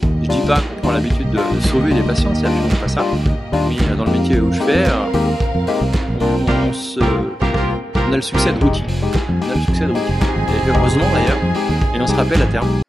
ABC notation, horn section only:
X:1
M:4/4
L:1/16
Q:1/4=112
K:Fdor
V:1 name="Horn section"
z16 | z16 | z16 | [FGB]2 z2 [FGB]2 z [FGB] [FGB]2 z [FGB]2 z [FGB]2 |
z8 [CEA]8- | [CEA]12- [CEA]2 z2 |]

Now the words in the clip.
Je dis pas qu'on prend l'habitude de, de, sauver les patients, c'est absolument pas ça. Mais dans le métier où je fais, on, on, on se, on a le succès de routine on a le succès de routine. Et heureusement d'ailleurs, et on se rappelle à terme